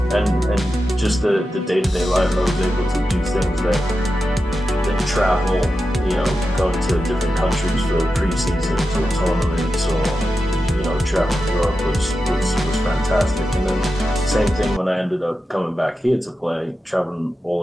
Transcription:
Already playing: B1 E3 F#3 B3 F#4 B4
0.10 F#3, closed hi-hat
0.26 E3, closed hi-hat
0.42 E4, closed hi-hat
0.58 E3, snare, closed hi-hat, swell
0.74 B3, closed hi-hat
0.90 F#4, closed hi-hat
1.05 E3, closed hi-hat
1.84 F#1 F#3 A4 D5 F#5 B5, kick, closed hi-hat, crash
2.00 B3, closed hi-hat
2.16 F#3 A3 B3 D4 F#4 A4, closed hi-hat
2.32 F#3, closed hi-hat
2.47 F#4, snare, clap, closed hi-hat
2.63 F#3 A3 B3 D4 B4, closed hi-hat
2.79 F#3
2.95 D4, closed hi-hat
3.11 F#3 A3 B3 D4 B4, kick, closed hi-hat
3.26 B3, closed hi-hat
3.42 F#4, kick, closed hi-hat
3.58 F#3 A3 B3 D4 A4, closed hi-hat
3.74 F#4, snare, clap, closed hi-hat
3.89 F#3 A3 B3 D4 C#5, closed hi-hat
4.05 F#3, closed hi-hat
4.21 F#3 A3 B3 D4 A4, closed hi-hat
4.37 F#3 G#5, kick, closed hi-hat
4.53 B3, snare, closed hi-hat
4.68 F#3 A3 B3 D4 F#4 A4, closed hi-hat
4.84 F#3, closed hi-hat
5.00 F#4, snare, clap, closed hi-hat
5.16 F#3 A3 B3 D4 B4, closed hi-hat
5.32 F#3
5.47 D4, closed hi-hat
5.63 F#3 A3 B3 D4 B4, kick, closed hi-hat
5.79 B3, closed hi-hat
5.95 F#4, kick, closed hi-hat
6.10 F#3 A3 B3 D4 A4, closed hi-hat
6.26 F#4, snare, clap, closed hi-hat
6.42 F#3 A3 B3 D4 C#5, closed hi-hat
6.58 F#3, kick, closed hi-hat
6.74 F#3 B3 D4 E4 A4, closed hi-hat
6.89 F#1 E3 A4 B4 E5 B5, kick, closed hi-hat
7.05 B3, closed hi-hat
7.21 F#3 B3 E4 A4, closed hi-hat
7.37 E3, closed hi-hat
7.53 A4, snare, clap, closed hi-hat
7.68 F#3 A3 B3 E4 B4, closed hi-hat
7.84 E3
8.00 E4, closed hi-hat
8.16 E3 F#3 B3 E4 B4, kick, closed hi-hat
8.32 B3, closed hi-hat
8.47 A4, kick, closed hi-hat
8.63 E3 F#3 B3 E4 A4, closed hi-hat
8.79 A4, snare, clap, closed hi-hat
8.95 F#3 A3 B3 E4 C#5, closed hi-hat
9.11 E3, closed hi-hat
9.26 F#3 B3 E4 A4, closed hi-hat
9.42 E3, kick, closed hi-hat
9.58 B3, snare, closed hi-hat
9.74 F#3 B3 E4 A4, closed hi-hat
9.89 E3, closed hi-hat
10.05 A4, snare, clap, closed hi-hat
10.21 F#3 A3 B3 E4 B4, closed hi-hat
10.37 E3, closed hi-hat
10.53 E4, closed hi-hat
10.68 E3 F#3 B3 E4 B4, kick, closed hi-hat
10.84 B3, closed hi-hat
11.00 E3, kick, closed hi-hat
11.16 E3 F#3 B3 E4 A4, closed hi-hat
11.32 A4, snare, clap, closed hi-hat
11.47 F#3 B3 E4 A4 C#5, closed hi-hat
11.63 A3, kick, closed hi-hat
11.79 A3 B3 D4 F#4 B4, closed hi-hat
11.95 F#1 F#3 D5 F#5, kick, closed hi-hat
12.10 B3, closed hi-hat
12.26 A3 B3 D4 F#4 B4, closed hi-hat
12.42 F#3, closed hi-hat
12.58 F#4, snare, clap, closed hi-hat
12.74 A3 B3 D4 F#4 D5, closed hi-hat
12.89 F#3
13.05 D4, closed hi-hat
13.21 F#3 A3 B3 D4 F#4 D5, kick, closed hi-hat
13.37 B3, closed hi-hat
13.53 F#4, kick, closed hi-hat
13.68 F#3 A3 B3 D4 F#4 B4, closed hi-hat
13.84 F#4, snare, clap, closed hi-hat
14.00 A3 B3 D4 F#4 E5, closed hi-hat
14.16 F#3, open hi-hat
14.31 A3 B3 D4 F#4 B4, closed hi-hat
14.47 F#3, kick, closed hi-hat
14.63 B3, snare, closed hi-hat

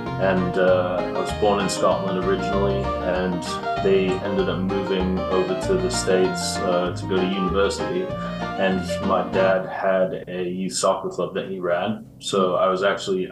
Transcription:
Already playing: A#3 A#4
0.06 F1 F2 F4 A#4
0.22 A#3
0.36 F3 A#3 D4 F4 D5 A#5
0.54 A#3
0.68 G#1 G#2 C4
0.98 G#3 C4 D#4 G#4 D#5 G#5
1.15 A#4 F5
1.29 D#2 D#3 G#4 D#5
1.45 G#3
1.60 G#3 C4 D#4 G#4 D#5 G#5
1.76 D#4 G#4 D5
1.91 A#1 A#2 A#3
2.08 D4
2.21 A#1 F3 A#3 D4 F4 D5 A#5
2.38 D4 F4 A#4 F5
2.52 C2 F2 F4 D5
2.70 F3
2.83 D2 F3 A#3 D4 F4 D5 A#5
3.01 D4 A#4
3.15 D#2 D#3 A#3
3.32 D#4
3.45 G3 A#3 D#4 G4 D#5 G5
3.63 D#4 G4 A#4 F5
3.77 A#1 C3 G4 D#5
3.94 G3
4.07 G2 A#3 G4 D#5 G5
4.24 D#4 C5
4.38 G#1 G#2 C4
4.69 G#3 C4 D#4 G#4 D#5 G#5
4.86 A#4
5.00 D#2 D#3 G#4
5.17 C4 D5
5.30 G#3 C4 D#4 G#4 D#5 G#5
5.48 C4 E5
5.62 A#1 A#2 D4 D5
5.79 F4 D#5
5.92 F3 A#3 D4 F4 A#4 D5 F5 A#5
6.10 D4 F4 F#5
6.24 F2 A#4 F5
6.41 D4
6.55 F3 A#3 D4 F4 D5 A#5
6.71 D4 F4 A#4
6.85 G#1 G#2
7.02 D#4
7.16 G#3 C4 D#4 F4 G#4 D#5 G#5
7.32 G4
7.47 D#2 D#3 G#4
7.64 A#4
7.78 G#3 C4 D#4 G#4 C5 D#5 G#5
7.95 C#5
8.09 A#1 A#2 D5
8.24 D#5
8.39 F3 A#3 D4 F4 D5 F5 A#5
8.56 F#5
8.71 F2 F5
8.88 D5
9.02 F3 A#3 D4 F4 D5 A#5
9.32 A#1 A#2 F3 A#3 D4 F4 D5 A#5
9.38 F4 A#4

